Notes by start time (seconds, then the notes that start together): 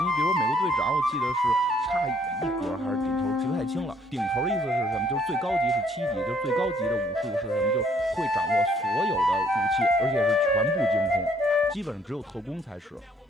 0.06 C6
0.37 A5
0.53 B5
0.68 C6
1.02 D6
1.19 C6
1.35 B5
1.70 A5
1.89 F5
2.07 G5
2.42 E4
2.60 D4
2.77 C4
4.18 G5
4.50 E5
4.67 F5
4.83 G5
5.15 A5
5.34 G5
5.48 F5
5.82 E5
5.99 D5
6.15 C5
6.49 B4
6.68 C5
6.82 D5
7.15 E5
7.33 D5
7.48 C5
7.83 E5
8.15 A5
8.49 F5
8.67 G5
8.82 A5
9.16 B5
9.33 A5
9.47 G5
9.81 F5
9.98 E5
10.14 D5
10.46 C#5
10.63 D5
10.77 E5
11.09 F5
11.26 E5
11.39 D5
11.71 A5